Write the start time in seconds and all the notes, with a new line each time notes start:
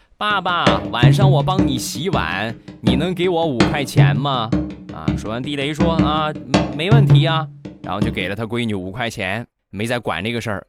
0.30 high conga
0.49 high conga
0.67 high conga
0.85 high conga
1.03 high conga, low conga
1.21 high conga, low conga
1.40 high conga
1.59 high conga
1.77 high conga
1.95 high conga
2.13 high conga
2.32 high conga
2.49 high conga
2.68 high conga
2.87 high conga
3.24 high conga
3.42 high conga
3.60 high conga
3.79 high conga
3.97 high conga, low conga
4.15 high conga
4.34 high conga
4.52 high conga
4.70 high conga
4.89 high conga
5.08 high conga
5.26 high conga
5.44 high conga
5.62 high conga
5.80 high conga
5.99 high conga
6.17 high conga
6.35 high conga
6.54 high conga
6.73 high conga
6.91 high conga, low conga
7.10 high conga, low conga
7.28 high conga
7.65 high conga
7.84 high conga
8.02 high conga
8.21 high conga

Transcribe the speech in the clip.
：“爸爸，晚上我帮你洗碗，你能给我五块钱吗？”啊，说完，地雷说：“啊，没问题呀。”然后就给了他闺女五块钱，没再管这个事儿。